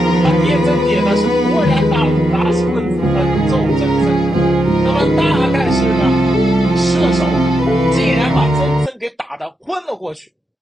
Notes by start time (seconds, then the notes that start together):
Already playing: D#2 F3 B3 G#4 A#4
0.09 F3
0.21 D#2 B4
0.44 G#4
0.61 B3
0.77 F3
0.92 G#3
1.10 G#4
1.26 B3
1.45 F3
1.58 G#3
1.64 D#2
1.81 G#4
1.93 D#3
1.99 B3
2.17 F3
2.30 F3
2.49 G#4
2.66 F#3 B3
2.85 F3
3.00 C#2 F3 G#4
3.34 G#2 D#3
3.67 C#3 C#4 G#4 A#4
4.01 F3 G#4
4.32 C#2 F3 G#4
4.67 G#2 A#4
4.99 D#3 C#4 G#4 B4
5.34 C#3 F3
5.64 C2 F3 A4
6.00 C3
6.33 G3 F4 A4
6.63 F3
6.97 C2 A4
7.33 C3
7.63 E3 A4 B4 F5
7.96 A3 C5
8.29 D2 D3 A#4
8.66 D3